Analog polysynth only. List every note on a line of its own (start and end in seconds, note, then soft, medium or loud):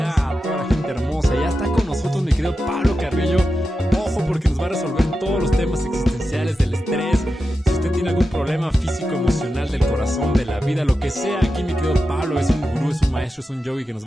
0.43 0.84 F#3 medium
0.43 0.85 D#4 medium
0.43 0.85 F4 medium
0.43 0.85 C#5 loud
1.24 1.77 G#3 medium
1.24 1.77 C#4 medium
1.24 1.78 F4 medium
1.24 1.31 A#4 medium
1.31 1.81 B4 loud
2.58 2.99 G#3 medium
2.58 2.99 C#4 medium
2.58 2.99 F4 medium
2.58 2.99 B4 medium
3.11 3.97 F#3 medium
3.11 3.98 D#4 medium
3.11 3.98 F4 medium
3.11 3.98 C#5 loud
4.72 5.13 F#3 medium
4.72 5.13 D#4 medium
4.72 5.13 F4 medium
4.72 5.13 C#5 medium
5.26 6.12 G#3 medium
5.26 6.12 B3 medium
5.26 6.12 F#4 medium
5.26 5.33 A4 medium
5.33 6.15 A#4 loud
6.86 7.27 G#3 medium
6.86 7.27 B3 medium
6.86 7.27 F#4 medium
6.86 7.28 A#4 medium
7.67 8.20 F#3 medium
7.67 8.20 D#4 medium
7.67 8.20 F4 medium
7.67 8.21 C#5 medium
9.01 9.42 F#3 medium
9.01 9.42 D#4 medium
9.01 9.42 F4 medium
9.01 9.42 C#5 medium
9.81 10.34 B3 medium
9.81 10.35 F4 medium
9.81 10.35 G#4 medium
9.81 10.35 C#5 medium
11.15 11.56 B3 medium
11.15 11.56 F4 medium
11.15 11.56 G#4 medium
11.15 11.56 C#5 medium
11.68 12.55 C#4 medium
11.68 12.55 F4 medium
11.68 12.55 F#4 medium
11.68 12.55 D#5 medium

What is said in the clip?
allá a toda la gente hermosa. Ya está con nosotros mi querido Pablo Carrillo. Ojo porque nos va a resolver todos los temas existenciales del estrés. Si usted tiene algún problema físico, emocional, del corazón, de la vida, lo que sea, aquí mi querido Pablo es un gurú, es un maestro, es un yogi que nos